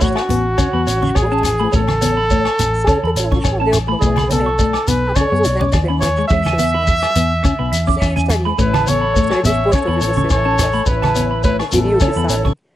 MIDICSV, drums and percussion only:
0, 0, Header, 1, 3, 480
1, 0, Start_track
1, 0, Key_signature, 3, "major"
1, 0, Tempo, 571429
1, 1456, Time_signature, 4, 2, 24, 8
1, 10530, End_track
2, 0, Start_track
2, 0, Title_t, "Shekere"
2, 6, Note_on_c, 9, 82, 91
2, 90, Note_off_c, 9, 82, 0
2, 492, Note_on_c, 9, 82, 93
2, 576, Note_off_c, 9, 82, 0
2, 735, Note_on_c, 9, 82, 68
2, 819, Note_off_c, 9, 82, 0
2, 978, Note_on_c, 9, 82, 78
2, 1062, Note_off_c, 9, 82, 0
2, 1213, Note_on_c, 9, 82, 65
2, 1297, Note_off_c, 9, 82, 0
2, 1451, Note_on_c, 9, 82, 80
2, 1535, Note_off_c, 9, 82, 0
2, 1695, Note_on_c, 9, 82, 67
2, 1779, Note_off_c, 9, 82, 0
2, 1935, Note_on_c, 9, 82, 77
2, 2019, Note_off_c, 9, 82, 0
2, 2176, Note_on_c, 9, 82, 65
2, 2260, Note_off_c, 9, 82, 0
2, 2419, Note_on_c, 9, 82, 87
2, 2503, Note_off_c, 9, 82, 0
2, 2661, Note_on_c, 9, 82, 68
2, 2745, Note_off_c, 9, 82, 0
2, 2896, Note_on_c, 9, 82, 81
2, 2980, Note_off_c, 9, 82, 0
2, 3136, Note_on_c, 9, 82, 61
2, 3220, Note_off_c, 9, 82, 0
2, 3376, Note_on_c, 9, 82, 80
2, 3460, Note_off_c, 9, 82, 0
2, 3618, Note_on_c, 9, 82, 61
2, 3702, Note_off_c, 9, 82, 0
2, 3856, Note_on_c, 9, 82, 80
2, 3940, Note_off_c, 9, 82, 0
2, 4095, Note_on_c, 9, 82, 61
2, 4179, Note_off_c, 9, 82, 0
2, 4336, Note_on_c, 9, 82, 85
2, 4420, Note_off_c, 9, 82, 0
2, 4570, Note_on_c, 9, 82, 67
2, 4654, Note_off_c, 9, 82, 0
2, 4808, Note_on_c, 9, 82, 77
2, 4892, Note_off_c, 9, 82, 0
2, 5054, Note_on_c, 9, 82, 62
2, 5138, Note_off_c, 9, 82, 0
2, 5290, Note_on_c, 9, 82, 76
2, 5374, Note_off_c, 9, 82, 0
2, 5533, Note_on_c, 9, 82, 63
2, 5617, Note_off_c, 9, 82, 0
2, 5772, Note_on_c, 9, 82, 84
2, 5856, Note_off_c, 9, 82, 0
2, 6013, Note_on_c, 9, 82, 61
2, 6097, Note_off_c, 9, 82, 0
2, 6259, Note_on_c, 9, 82, 82
2, 6343, Note_off_c, 9, 82, 0
2, 6500, Note_on_c, 9, 82, 62
2, 6584, Note_off_c, 9, 82, 0
2, 6736, Note_on_c, 9, 82, 75
2, 6820, Note_off_c, 9, 82, 0
2, 6974, Note_on_c, 9, 82, 60
2, 7058, Note_off_c, 9, 82, 0
2, 7213, Note_on_c, 9, 82, 81
2, 7297, Note_off_c, 9, 82, 0
2, 7452, Note_on_c, 9, 82, 66
2, 7536, Note_off_c, 9, 82, 0
2, 7694, Note_on_c, 9, 82, 85
2, 7778, Note_off_c, 9, 82, 0
2, 7935, Note_on_c, 9, 82, 68
2, 8019, Note_off_c, 9, 82, 0
2, 8168, Note_on_c, 9, 82, 89
2, 8252, Note_off_c, 9, 82, 0
2, 8407, Note_on_c, 9, 82, 70
2, 8491, Note_off_c, 9, 82, 0
2, 8649, Note_on_c, 9, 82, 80
2, 8733, Note_off_c, 9, 82, 0
2, 8891, Note_on_c, 9, 82, 66
2, 8975, Note_off_c, 9, 82, 0
2, 9123, Note_on_c, 9, 82, 89
2, 9207, Note_off_c, 9, 82, 0
2, 9368, Note_on_c, 9, 82, 66
2, 9452, Note_off_c, 9, 82, 0
2, 9606, Note_on_c, 9, 82, 88
2, 9690, Note_off_c, 9, 82, 0
2, 9843, Note_on_c, 9, 82, 70
2, 9927, Note_off_c, 9, 82, 0
2, 10083, Note_on_c, 9, 82, 92
2, 10167, Note_off_c, 9, 82, 0
2, 10323, Note_on_c, 9, 82, 71
2, 10407, Note_off_c, 9, 82, 0
2, 10530, End_track
3, 0, Start_track
3, 0, Title_t, "Drums"
3, 12, Note_on_c, 9, 36, 63
3, 96, Note_off_c, 9, 36, 0
3, 132, Note_on_c, 9, 68, 63
3, 143, Note_on_c, 9, 37, 61
3, 216, Note_off_c, 9, 68, 0
3, 227, Note_off_c, 9, 37, 0
3, 245, Note_on_c, 9, 64, 65
3, 253, Note_on_c, 9, 42, 45
3, 329, Note_off_c, 9, 64, 0
3, 337, Note_off_c, 9, 42, 0
3, 485, Note_on_c, 9, 68, 57
3, 488, Note_on_c, 9, 37, 62
3, 490, Note_on_c, 9, 63, 63
3, 493, Note_on_c, 9, 36, 76
3, 569, Note_off_c, 9, 68, 0
3, 572, Note_off_c, 9, 37, 0
3, 574, Note_off_c, 9, 63, 0
3, 577, Note_off_c, 9, 36, 0
3, 738, Note_on_c, 9, 42, 46
3, 822, Note_off_c, 9, 42, 0
3, 863, Note_on_c, 9, 63, 67
3, 947, Note_off_c, 9, 63, 0
3, 969, Note_on_c, 9, 68, 64
3, 973, Note_on_c, 9, 37, 62
3, 975, Note_on_c, 9, 36, 59
3, 1053, Note_off_c, 9, 68, 0
3, 1057, Note_off_c, 9, 37, 0
3, 1059, Note_off_c, 9, 36, 0
3, 1202, Note_on_c, 9, 68, 56
3, 1204, Note_on_c, 9, 64, 66
3, 1216, Note_on_c, 9, 37, 62
3, 1216, Note_on_c, 9, 42, 49
3, 1286, Note_off_c, 9, 68, 0
3, 1288, Note_off_c, 9, 64, 0
3, 1300, Note_off_c, 9, 37, 0
3, 1300, Note_off_c, 9, 42, 0
3, 1457, Note_on_c, 9, 36, 80
3, 1541, Note_off_c, 9, 36, 0
3, 1575, Note_on_c, 9, 68, 60
3, 1582, Note_on_c, 9, 37, 66
3, 1583, Note_on_c, 9, 63, 62
3, 1659, Note_off_c, 9, 68, 0
3, 1666, Note_off_c, 9, 37, 0
3, 1667, Note_off_c, 9, 63, 0
3, 1696, Note_on_c, 9, 42, 50
3, 1703, Note_on_c, 9, 63, 58
3, 1780, Note_off_c, 9, 42, 0
3, 1787, Note_off_c, 9, 63, 0
3, 1937, Note_on_c, 9, 36, 61
3, 2021, Note_off_c, 9, 36, 0
3, 2059, Note_on_c, 9, 68, 63
3, 2060, Note_on_c, 9, 37, 59
3, 2143, Note_off_c, 9, 68, 0
3, 2144, Note_off_c, 9, 37, 0
3, 2175, Note_on_c, 9, 42, 50
3, 2184, Note_on_c, 9, 64, 62
3, 2259, Note_off_c, 9, 42, 0
3, 2268, Note_off_c, 9, 64, 0
3, 2410, Note_on_c, 9, 68, 57
3, 2411, Note_on_c, 9, 37, 62
3, 2416, Note_on_c, 9, 36, 77
3, 2419, Note_on_c, 9, 63, 59
3, 2494, Note_off_c, 9, 68, 0
3, 2495, Note_off_c, 9, 37, 0
3, 2500, Note_off_c, 9, 36, 0
3, 2503, Note_off_c, 9, 63, 0
3, 2656, Note_on_c, 9, 42, 46
3, 2740, Note_off_c, 9, 42, 0
3, 2787, Note_on_c, 9, 36, 61
3, 2790, Note_on_c, 9, 63, 68
3, 2871, Note_off_c, 9, 36, 0
3, 2874, Note_off_c, 9, 63, 0
3, 2888, Note_on_c, 9, 68, 63
3, 2896, Note_on_c, 9, 37, 63
3, 2898, Note_on_c, 9, 36, 58
3, 2972, Note_off_c, 9, 68, 0
3, 2980, Note_off_c, 9, 37, 0
3, 2982, Note_off_c, 9, 36, 0
3, 3126, Note_on_c, 9, 68, 59
3, 3132, Note_on_c, 9, 37, 58
3, 3132, Note_on_c, 9, 42, 44
3, 3139, Note_on_c, 9, 64, 65
3, 3210, Note_off_c, 9, 68, 0
3, 3216, Note_off_c, 9, 37, 0
3, 3216, Note_off_c, 9, 42, 0
3, 3223, Note_off_c, 9, 64, 0
3, 3378, Note_on_c, 9, 36, 84
3, 3462, Note_off_c, 9, 36, 0
3, 3493, Note_on_c, 9, 68, 65
3, 3501, Note_on_c, 9, 63, 69
3, 3508, Note_on_c, 9, 37, 67
3, 3577, Note_off_c, 9, 68, 0
3, 3585, Note_off_c, 9, 63, 0
3, 3592, Note_off_c, 9, 37, 0
3, 3616, Note_on_c, 9, 42, 45
3, 3619, Note_on_c, 9, 63, 62
3, 3700, Note_off_c, 9, 42, 0
3, 3703, Note_off_c, 9, 63, 0
3, 3858, Note_on_c, 9, 36, 67
3, 3942, Note_off_c, 9, 36, 0
3, 3975, Note_on_c, 9, 68, 60
3, 3980, Note_on_c, 9, 37, 58
3, 4059, Note_off_c, 9, 68, 0
3, 4064, Note_off_c, 9, 37, 0
3, 4097, Note_on_c, 9, 42, 43
3, 4097, Note_on_c, 9, 64, 69
3, 4181, Note_off_c, 9, 42, 0
3, 4181, Note_off_c, 9, 64, 0
3, 4333, Note_on_c, 9, 68, 60
3, 4335, Note_on_c, 9, 37, 62
3, 4338, Note_on_c, 9, 36, 83
3, 4338, Note_on_c, 9, 63, 67
3, 4417, Note_off_c, 9, 68, 0
3, 4419, Note_off_c, 9, 37, 0
3, 4422, Note_off_c, 9, 36, 0
3, 4422, Note_off_c, 9, 63, 0
3, 4576, Note_on_c, 9, 42, 43
3, 4660, Note_off_c, 9, 42, 0
3, 4710, Note_on_c, 9, 63, 66
3, 4794, Note_off_c, 9, 63, 0
3, 4815, Note_on_c, 9, 37, 65
3, 4818, Note_on_c, 9, 36, 58
3, 4819, Note_on_c, 9, 68, 64
3, 4899, Note_off_c, 9, 37, 0
3, 4902, Note_off_c, 9, 36, 0
3, 4903, Note_off_c, 9, 68, 0
3, 5057, Note_on_c, 9, 68, 58
3, 5060, Note_on_c, 9, 64, 70
3, 5062, Note_on_c, 9, 37, 63
3, 5062, Note_on_c, 9, 42, 46
3, 5141, Note_off_c, 9, 68, 0
3, 5144, Note_off_c, 9, 64, 0
3, 5146, Note_off_c, 9, 37, 0
3, 5146, Note_off_c, 9, 42, 0
3, 5298, Note_on_c, 9, 36, 82
3, 5382, Note_off_c, 9, 36, 0
3, 5420, Note_on_c, 9, 63, 66
3, 5429, Note_on_c, 9, 68, 60
3, 5430, Note_on_c, 9, 37, 66
3, 5504, Note_off_c, 9, 63, 0
3, 5513, Note_off_c, 9, 68, 0
3, 5514, Note_off_c, 9, 37, 0
3, 5530, Note_on_c, 9, 63, 64
3, 5538, Note_on_c, 9, 42, 48
3, 5614, Note_off_c, 9, 63, 0
3, 5622, Note_off_c, 9, 42, 0
3, 5777, Note_on_c, 9, 36, 64
3, 5861, Note_off_c, 9, 36, 0
3, 5899, Note_on_c, 9, 37, 56
3, 5904, Note_on_c, 9, 68, 57
3, 5983, Note_off_c, 9, 37, 0
3, 5988, Note_off_c, 9, 68, 0
3, 6008, Note_on_c, 9, 42, 47
3, 6013, Note_on_c, 9, 64, 67
3, 6092, Note_off_c, 9, 42, 0
3, 6097, Note_off_c, 9, 64, 0
3, 6245, Note_on_c, 9, 37, 62
3, 6254, Note_on_c, 9, 36, 82
3, 6258, Note_on_c, 9, 68, 59
3, 6259, Note_on_c, 9, 63, 59
3, 6329, Note_off_c, 9, 37, 0
3, 6338, Note_off_c, 9, 36, 0
3, 6342, Note_off_c, 9, 68, 0
3, 6343, Note_off_c, 9, 63, 0
3, 6488, Note_on_c, 9, 42, 46
3, 6572, Note_off_c, 9, 42, 0
3, 6624, Note_on_c, 9, 36, 62
3, 6708, Note_off_c, 9, 36, 0
3, 6734, Note_on_c, 9, 68, 60
3, 6735, Note_on_c, 9, 37, 61
3, 6736, Note_on_c, 9, 36, 62
3, 6818, Note_off_c, 9, 68, 0
3, 6819, Note_off_c, 9, 37, 0
3, 6820, Note_off_c, 9, 36, 0
3, 6863, Note_on_c, 9, 63, 55
3, 6947, Note_off_c, 9, 63, 0
3, 6968, Note_on_c, 9, 64, 63
3, 6971, Note_on_c, 9, 37, 65
3, 6971, Note_on_c, 9, 42, 44
3, 6977, Note_on_c, 9, 68, 56
3, 7052, Note_off_c, 9, 64, 0
3, 7055, Note_off_c, 9, 37, 0
3, 7055, Note_off_c, 9, 42, 0
3, 7061, Note_off_c, 9, 68, 0
3, 7215, Note_on_c, 9, 36, 81
3, 7299, Note_off_c, 9, 36, 0
3, 7341, Note_on_c, 9, 68, 62
3, 7342, Note_on_c, 9, 37, 66
3, 7342, Note_on_c, 9, 63, 69
3, 7425, Note_off_c, 9, 68, 0
3, 7426, Note_off_c, 9, 37, 0
3, 7426, Note_off_c, 9, 63, 0
3, 7458, Note_on_c, 9, 42, 43
3, 7461, Note_on_c, 9, 63, 60
3, 7542, Note_off_c, 9, 42, 0
3, 7545, Note_off_c, 9, 63, 0
3, 7696, Note_on_c, 9, 36, 67
3, 7780, Note_off_c, 9, 36, 0
3, 7822, Note_on_c, 9, 37, 60
3, 7830, Note_on_c, 9, 68, 64
3, 7906, Note_off_c, 9, 37, 0
3, 7914, Note_off_c, 9, 68, 0
3, 7938, Note_on_c, 9, 64, 71
3, 7939, Note_on_c, 9, 42, 42
3, 8022, Note_off_c, 9, 64, 0
3, 8023, Note_off_c, 9, 42, 0
3, 8177, Note_on_c, 9, 36, 83
3, 8177, Note_on_c, 9, 37, 64
3, 8182, Note_on_c, 9, 63, 63
3, 8189, Note_on_c, 9, 68, 63
3, 8261, Note_off_c, 9, 36, 0
3, 8261, Note_off_c, 9, 37, 0
3, 8266, Note_off_c, 9, 63, 0
3, 8273, Note_off_c, 9, 68, 0
3, 8419, Note_on_c, 9, 42, 42
3, 8503, Note_off_c, 9, 42, 0
3, 8545, Note_on_c, 9, 63, 71
3, 8629, Note_off_c, 9, 63, 0
3, 8655, Note_on_c, 9, 36, 61
3, 8656, Note_on_c, 9, 37, 62
3, 8656, Note_on_c, 9, 68, 65
3, 8739, Note_off_c, 9, 36, 0
3, 8740, Note_off_c, 9, 37, 0
3, 8740, Note_off_c, 9, 68, 0
3, 8895, Note_on_c, 9, 68, 57
3, 8896, Note_on_c, 9, 37, 62
3, 8896, Note_on_c, 9, 42, 47
3, 8896, Note_on_c, 9, 64, 74
3, 8979, Note_off_c, 9, 68, 0
3, 8980, Note_off_c, 9, 37, 0
3, 8980, Note_off_c, 9, 42, 0
3, 8980, Note_off_c, 9, 64, 0
3, 9135, Note_on_c, 9, 36, 81
3, 9219, Note_off_c, 9, 36, 0
3, 9259, Note_on_c, 9, 68, 61
3, 9267, Note_on_c, 9, 63, 77
3, 9269, Note_on_c, 9, 37, 67
3, 9343, Note_off_c, 9, 68, 0
3, 9351, Note_off_c, 9, 63, 0
3, 9353, Note_off_c, 9, 37, 0
3, 9377, Note_on_c, 9, 42, 49
3, 9383, Note_on_c, 9, 63, 67
3, 9461, Note_off_c, 9, 42, 0
3, 9467, Note_off_c, 9, 63, 0
3, 9612, Note_on_c, 9, 36, 66
3, 9696, Note_off_c, 9, 36, 0
3, 9740, Note_on_c, 9, 68, 62
3, 9741, Note_on_c, 9, 37, 58
3, 9824, Note_off_c, 9, 68, 0
3, 9825, Note_off_c, 9, 37, 0
3, 9853, Note_on_c, 9, 42, 47
3, 9857, Note_on_c, 9, 64, 68
3, 9937, Note_off_c, 9, 42, 0
3, 9941, Note_off_c, 9, 64, 0
3, 10085, Note_on_c, 9, 68, 62
3, 10090, Note_on_c, 9, 36, 85
3, 10090, Note_on_c, 9, 37, 61
3, 10098, Note_on_c, 9, 63, 64
3, 10169, Note_off_c, 9, 68, 0
3, 10174, Note_off_c, 9, 36, 0
3, 10174, Note_off_c, 9, 37, 0
3, 10182, Note_off_c, 9, 63, 0
3, 10335, Note_on_c, 9, 42, 48
3, 10419, Note_off_c, 9, 42, 0
3, 10459, Note_on_c, 9, 36, 60
3, 10466, Note_on_c, 9, 63, 67
3, 10530, Note_off_c, 9, 36, 0
3, 10530, Note_off_c, 9, 63, 0
3, 10530, End_track
0, 0, End_of_file